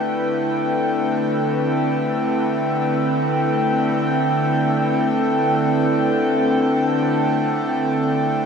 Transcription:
Already playing: D3 A3 C4 E4 B4 G5

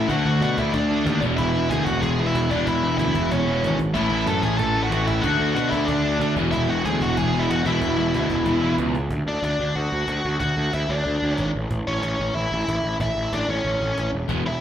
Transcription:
0.09 D2 D3 A3 D4 F#4 F#5, cajon bass
0.25 D2 F#4 F#5
0.41 B2 F#4 F#5, cajon slap
0.57 D2 D3 A3 D4 E4 E5, cajon bass
0.73 D2 D4 D5, cajon bass
0.89 D3 A3 D4
1.05 D#2 D3 A3 D4, cajon slap
1.21 E1 E2 B2 E3, cajon bass
1.37 E1 E4 E5, cajon bass
1.54 E1
1.70 D2 E2 B2 E3 G#4 G#5, cajon slap
1.84 E1 F#4 F#5, cajon bass
2.01 E1 E2 B2 E3 G#4 G#5, cajon bass
2.18 E2 B2 E3
2.26 E4 E5
2.35 E1, cajon slap
2.50 E2 B2 E3 D4 D5, cajon bass
2.66 E1 E4 E5, cajon bass
2.84 E1
2.98 D2 E2 B2 E3 E4 E5, cajon slap
3.15 E1, cajon bass
3.31 E1 E2 B2 E3 C#4 C#5, cajon bass
3.47 E2 B2 E3
3.63 G#1, cajon slap
3.79 cajon bass
3.94 A1 A2 E3 A3 E4 E5, cajon bass
4.11 A1
4.26 F#2 A4 A5, cajon slap
4.42 A1 A2 E3 A3 G#4 G#5, cajon bass
4.57 A1 A4 A5, cajon bass
4.75 A2 E3 A3
4.83 F#4 F#5
4.90 A1 A2 E3 A3, cajon slap
5.07 E4 E5, cajon bass
5.22 D2 D3 A3 D4 F#4 F#5, cajon bass
5.39 D2
5.55 B2 F#4 F#5, cajon slap
5.69 D2 D4 E4 E5, cajon bass
5.73 D3 A3
5.85 D2 D4 D5, cajon bass
6.03 D3 A3 D4
6.20 D2 D3 A3 D4, cajon slap
6.35 E1 E2 B2 E3, cajon bass
6.51 E1 E4 E5, cajon bass
6.69 E1 F#4 F#5
6.85 D2 E2 B2 E3 G#4 G#5, cajon slap
7.01 E1 F#4 F#5, cajon bass
7.17 E1 E2 B2 E3 G#4 G#5, cajon bass
7.32 E2 B2 E3
7.39 E4 E5
7.50 E1 F#4 F#5, cajon slap
7.64 E2 B2 E3 E4 E5, cajon bass
7.81 E1, cajon bass
7.98 E1
8.13 D2 E2 B2 E3, cajon slap
8.29 E1, cajon bass
8.45 E1 E2 B2 E3, cajon bass
8.61 E2 B2 E3
8.78 C#2, cajon slap
8.95 cajon slap
9.10 D2, cajon bass
9.26 D2 D4 D5
9.43 D2 D4 D5, cajon slap
9.60 D2
9.76 D2 F#4 F#5
9.92 D2
10.08 D2, cajon slap
10.25 D2
10.40 D2 F#4 F#5, cajon bass
10.57 D2
10.73 D2 E4 E5, cajon slap
10.89 D2 D4 D5
11.06 D2
11.22 D2
11.33 C#5
11.38 G#1, cajon slap
11.56 A1
11.71 A1, cajon bass
11.87 A1 C#4 C#5
12.02 A1 C#4 C#5, cajon slap
12.20 A1
12.35 A1 E4 E5
12.52 A1
12.68 A1, cajon slap
12.84 A1
13.00 A1 E4 E5, cajon bass
13.16 A1
13.33 A1 D4 D5, cajon slap
13.49 A1 C#4 C#5
13.65 A1
13.81 A1
13.98 A1, cajon slap
14.13 E1
14.29 E1 E2 B2 E3, cajon bass
14.44 E1 E4 E5

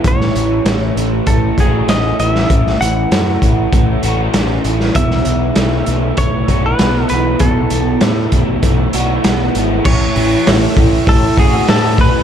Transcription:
Already playing: E3 A3 F#4
0.04 A1 A2 C#5, kick, closed hi-hat
0.21 snare
0.35 A1 E3, closed hi-hat
0.65 A1 A3, snare, closed hi-hat
0.96 A1 E3, closed hi-hat
1.27 A1 A3 A4, kick, closed hi-hat
1.58 A1 F#4 G#4, kick, closed hi-hat
1.88 A1 C#4 D#5, snare, closed hi-hat
2.19 A1 E3 D#5, closed hi-hat
2.31 E5
2.35 snare
2.50 A1 A2, kick, closed hi-hat
2.67 snare
2.81 A1 E3 F#5, closed hi-hat
3.12 F#2 A3, snare, closed hi-hat
3.42 A1 E3, kick, closed hi-hat
3.72 A1 A3, kick, closed hi-hat
4.03 A1 F#4, closed hi-hat
4.34 A1 C#4, snare, closed hi-hat
4.64 A1 E3, closed hi-hat
4.80 snare
4.95 B1 B2 E5, kick, closed hi-hat
5.11 snare
5.25 B1 E3, closed hi-hat
5.56 B1 A3, snare, closed hi-hat
5.86 B1 E3, closed hi-hat
6.17 B1 A3 C#5, kick, closed hi-hat
6.48 B1 F#4, kick, closed hi-hat
6.66 B4
6.79 B1 B3, snare, closed hi-hat
7.09 B1 E3 B4, closed hi-hat
7.39 B1 B2 A4, kick, closed hi-hat
7.70 B1 E3, closed hi-hat
8.01 A2 A3, snare, closed hi-hat
8.32 B1 E3, kick, closed hi-hat
8.55 G#4
8.63 B1 A3, kick, closed hi-hat
8.93 B1 F#4, closed hi-hat
9.24 B1 B3, snare, closed hi-hat
9.55 G#1 E3, closed hi-hat
9.85 A1 A2 C#5, kick, crash
10.15 A1 E3, open hi-hat
10.45 A1 A3, snare, open hi-hat
10.77 A1 E3, kick, open hi-hat
11.07 A1 A3 A4, kick, open hi-hat
11.37 A1 F#4 G#4, kick, open hi-hat
11.68 A2 C#4 A4, snare, open hi-hat
11.98 A3 B4, kick, open hi-hat

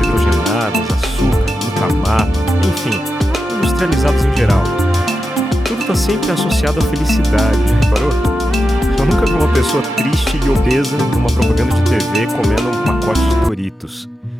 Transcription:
Already playing: F1 A#2 D3 G3 A#3 C4 F4 A4 D5
0.03 D4, open hi-hat, claves
0.17 D2, shaker
0.32 G4, open hi-hat, shaker
0.46 D4, open hi-hat, shaker
0.61 open hi-hat, shaker
0.74 A3, claves, shaker
0.90 kick, open hi-hat, shaker
1.03 F1 C4, snare, open hi-hat, shaker
1.18 F4, open hi-hat, shaker
1.31 D3 G3 C4 F4 A4, kick, shaker
1.47 D4, open hi-hat, claves, shaker
1.61 open hi-hat, shaker
1.75 D3 G3 C4 F4 G4 A4, open hi-hat, shaker
1.90 D4, kick, shaker
2.05 D2, open hi-hat, shaker
2.17 D3 G3 A3 C4 D4 F4, kick, open hi-hat, claves, shaker
2.21 A4
2.29 C4
2.34 open hi-hat
2.48 F2 C4, shaker
2.63 F4, open hi-hat, shaker
2.77 open hi-hat, shaker
2.92 D4, open hi-hat, claves, shaker
3.06 shaker
3.20 F4 G4, kick, open hi-hat, shaker
3.34 D4 F4, snare, open hi-hat, shaker
3.50 open hi-hat
3.61 D3 G3 A3 C4 F4, kick, claves, shaker
3.65 A4
3.79 open hi-hat, shaker
3.92 C2 C4 G4, open hi-hat, shaker
4.07 F4, open hi-hat, shaker
4.21 kick, shaker
4.36 D4, open hi-hat, claves, shaker
4.48 D3 G3 C4 F4 A4, kick, open hi-hat, shaker
4.65 G4, open hi-hat
4.78 F2 D4, shaker
4.94 open hi-hat, shaker
5.07 A3, open hi-hat, claves, shaker
5.23 open hi-hat, shaker
5.36 C4, shaker
5.52 F4, kick, open hi-hat, shaker
5.66 snare, open hi-hat, shaker
5.80 D4, open hi-hat, claves, shaker
5.93 D3 G3 C4 F4 A4, kick, shaker
6.09 G4, open hi-hat, shaker
6.23 D4, open hi-hat, shaker
6.37 D3 G3 C4 F4 A4, open hi-hat, shaker
6.51 C2 A3, kick, claves, shaker
6.67 open hi-hat, shaker
6.79 A#1 A#2 D3 G3 C4 D4 F4 A4, kick, open hi-hat, shaker
6.96 A#3, open hi-hat
7.09 A3, claves, shaker
7.25 open hi-hat, shaker
7.38 C4, open hi-hat, shaker
7.53 F4, open hi-hat, shaker
7.67 shaker
7.82 D4, kick, open hi-hat, claves, shaker
7.95 F4, snare, open hi-hat, shaker
8.11 G4, open hi-hat
8.23 A#1 D3 G3 C4 D4 F4 A4, kick, shaker
8.40 open hi-hat, shaker
8.50 A3 G4 A4, open hi-hat, claves
8.54 shaker
8.69 open hi-hat, shaker
8.82 F1 C4, kick, shaker
8.97 F4, open hi-hat, shaker
9.09 D3 G3 C4 F4 A4, kick, open hi-hat, shaker
9.26 D4, open hi-hat, claves
9.40 D2, shaker
9.55 G4, open hi-hat, shaker
9.69 D4, open hi-hat, shaker
9.84 open hi-hat, shaker
9.98 A3, claves, shaker
10.13 kick, open hi-hat, shaker
10.26 F1 C4, snare, open hi-hat, shaker
10.42 F4, open hi-hat, shaker
10.54 D3 G3 C4 F4 A4, kick, shaker
10.70 D4, open hi-hat, claves, shaker
10.85 open hi-hat, shaker
10.98 D3 G3 C4 F4 G4 A4, open hi-hat, shaker
11.13 D4, kick, shaker
11.28 D2, open hi-hat, shaker
11.39 D3 G3 A3 C4 D4 F4, kick, open hi-hat, claves, shaker
11.44 A4
11.57 open hi-hat
11.71 F2 C4, shaker
11.86 F4, open hi-hat, shaker
12.00 open hi-hat, shaker
12.15 C4 D4, open hi-hat, claves, shaker
12.29 shaker
12.43 G4, kick, open hi-hat, shaker
12.57 D4 F4, snare, open hi-hat, shaker
12.73 open hi-hat
12.84 D3 F3 G3 A3 C4 A4, kick, claves, shaker
13.02 open hi-hat, shaker
13.08 D4
13.15 C2 C4 E4, open hi-hat, shaker
13.30 F4, open hi-hat, shaker
13.44 kick, shaker

